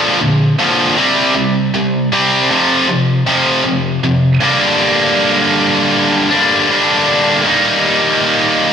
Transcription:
Already playing: A#2 D3 F3
0.21 A#2 D3
0.59 A#2 D3 F3
0.97 C3 G3 C4
1.36 C3 G3
1.74 C3 G3
2.12 C3 G3 C4
2.50 F2 C3 F3
2.89 F2 C3
3.26 F2 C3 F3
3.64 F2 C3
4.04 F2 C3
4.40 G2 D3 G3 A#3 D4
6.31 G2 D3 G3 A#3 D4
6.69 G2 D3 G3 A#3 D4
7.45 D#3 G3 A#3 D#4

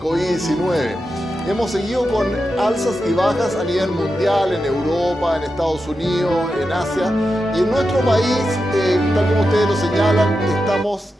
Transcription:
0.08 D2 D3 A3 D4 F#4 F#5 A5
0.25 F#3 F#4
0.41 E3 E4
0.57 F#2 D3 F#3 D4 D5
0.81 C3 C4
0.93 B2 B3
1.06 E2 G3 G4 E5 G5
1.32 E4
1.54 D2 A3 F#4 F#5
1.80 E5
2.01 B1 B3 F#4 B4 D5
2.18 D4 D5
2.27 B3 D4
2.35 C#4 C#5
2.50 G1 B3 G4 B4 E5
2.75 G3 B3 E4 G4
2.87 F#3 F#4
3.00 G1 A3 C#4 E4 A4 C#5 E5
3.16 C#4 C#5
3.26 C#4 E4
3.32 B3 B4
3.48 F#1 A3 D4 F#4 A4 D5
3.72 F#3 A3 D4 F#4
3.85 E3 E4
3.97 G1 G3 D4 G4 A#4 E5
4.13 B3 B4
4.23 A#3 D4 F#5
4.30 A#3 A#4
4.48 A1 A3 C#4 A4 E5 G5
4.72 G3 C#4 G4
4.98 D2 D3 D4 A4 F#5
5.26 F#3 D4
5.52 F#4
5.71 A4
5.76 F#3 C#4 D4
5.88 G4
6.01 D2 D3 D4
6.26 E2 E3 E4
6.52 F#2 F#3 F#4
6.76 D2 D3 D4
7.00 A1 A2 A3 A4
7.72 F#2 F#3 F#4
7.96 G2 E3 B3 D4 G4 B4 E5 G5 B5
8.10 G3 G4 D5
8.21 B3 A4 B4 G5
8.33 G3 G4 D5
8.45 B3 B4 D5 G5
8.59 G3 G4 D5
8.69 B3 G4 B4 G5
8.83 G3 G4 D5
8.94 F#2 D3 F#3 A3 D4 A4 D5 F#5 A5
9.08 A3 F#4 D5
9.19 F#3 A4 E5 F#5
9.31 A3 F#4 D5
9.43 G2 D3 B3 B4 D5 G5 B5
9.55 G3 G4 D5
9.68 C#3 B3 B4 G5
9.79 G3 G4 D5
9.90 G2 B2 G3 D4 E4 B4 D5 G5 B5
10.16 C3 G3 B4 D5
10.40 G2 D3 G3 F#4 B4 D5 B5
10.53 G4
10.64 G3 B4 D5

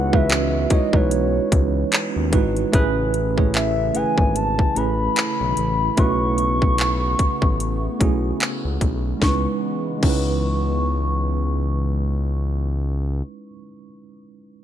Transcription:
Already playing: C#2 E3 G#3 B3 C#4 D#4 E4 F#4 B4 F#5
0.12 G#3 C#4 E4 F#4 B4 E5, kick
0.30 clap, closed hi-hat
0.70 B1 G#3 D#4 E4 F#4 C#5 D#5, kick, closed hi-hat
0.93 B1 G#3 D#4 E4 F#4 B4 C#5, kick
1.11 closed hi-hat
1.52 C#2, kick, closed hi-hat
1.92 clap, closed hi-hat
2.16 D#2
2.32 G#1 G#3 D#4 E4 F#4 B4, kick, closed hi-hat, open hi-hat
2.57 closed hi-hat
2.72 A1 C#3 E3 A3 C#4 E4 G#4 B4, kick, closed hi-hat
3.14 closed hi-hat
3.36 A3 C#4 E4 G#4 C#5, kick
3.54 E5, clap, closed hi-hat
3.94 G#1 A3 C#4 E4 G#4 B4 G#5, closed hi-hat
4.18 G#1, kick
4.36 A5, closed hi-hat
4.59 kick
4.75 A1 A3 C#4 E4 G#4 B4 B5, closed hi-hat
5.16 clap, closed hi-hat
5.41 B1
5.57 A1, closed hi-hat
5.97 B1 A3 B3 C#4 E4 F#4 B4 C#6, kick, closed hi-hat
6.38 closed hi-hat
6.62 kick
6.78 clap, closed hi-hat
7.19 A1, kick, closed hi-hat
7.42 A1, kick
7.60 closed hi-hat
8.00 B1 A3 C#4 E4 F#4 G#4, kick, closed hi-hat
8.40 clap, closed hi-hat
8.65 C#2
8.81 B1, kick, closed hi-hat
9.17 G#3 C#4
9.22 C#2 C#3 E3 G#3 B3 D#4 E4 C#6, kick, snare
9.28 B4
9.98 G#3 C#4
10.03 C#2 D#4 E4 C#6, kick, crash
10.09 B4

